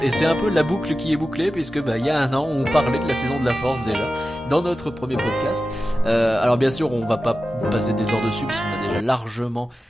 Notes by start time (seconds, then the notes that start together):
Already playing: G#3 D#4 G4 G#4 D5
0.12 A#1 A#2 A#3 D4 F4 A#4 C5
0.23 D5
1.80 D5
2.02 F5
2.44 D5
2.62 D#2 D#3 A#3 D#4 G4
2.67 A#4 B4
2.73 C5
3.09 G4
3.50 G4
3.87 A#3 D#4 G4
3.92 A#4 D#5
5.13 G#1 G#2 G#3 D#4 G4 C5
5.19 C5
7.02 F5
7.22 D#5
7.43 C5
7.61 G#1 G#2 G3 D#4 F4 C5
7.68 G#3
8.09 G#4
8.49 F4
8.87 F1 F2 G3 D#4 F4 A4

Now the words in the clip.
Et c'est un peu la boucle qui est bouclée, puisque bah, il y a un an, on parlait de la saison de la force déjà, dans notre premier podcast. Euh, alors bien sûr, on va pas passer des heures dessus puisqu'on a déjà largement